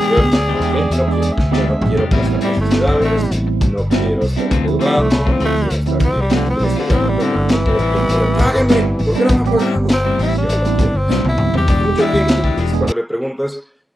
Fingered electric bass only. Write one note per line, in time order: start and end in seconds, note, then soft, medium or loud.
0.17 0.54 D2 medium
0.60 0.85 E2 medium
0.90 1.29 E2 medium
1.37 1.74 D2 medium
1.81 1.95 A#1 medium
2.11 2.36 A1 medium
2.57 2.94 G1 medium
3.00 3.26 A1 medium
3.31 3.69 A1 medium
3.78 4.14 G1 medium
4.22 4.35 C2 medium
4.51 4.76 D2 medium
4.98 5.34 C2 medium
5.41 5.66 D2 medium
5.71 6.09 D2 medium
6.16 6.53 C2 medium
6.60 6.74 B1 medium
6.90 7.15 A1 medium
7.35 7.72 G1 medium
7.79 8.04 A1 medium
8.09 8.47 A1 medium
8.56 8.92 G1 medium
9.00 9.13 A1 medium
9.29 9.54 A1 medium
9.75 10.12 G1 medium
10.19 10.44 A1 loud
10.48 10.87 A1 medium
10.94 11.06 G1 medium
11.08 11.23 B1 medium
11.24 11.37 C2 medium
11.38 11.53 D2 medium
11.53 11.67 E2 medium
11.68 11.93 E1 medium
12.13 12.50 D2 medium
12.57 12.83 E1 medium
12.87 12.92 E1 medium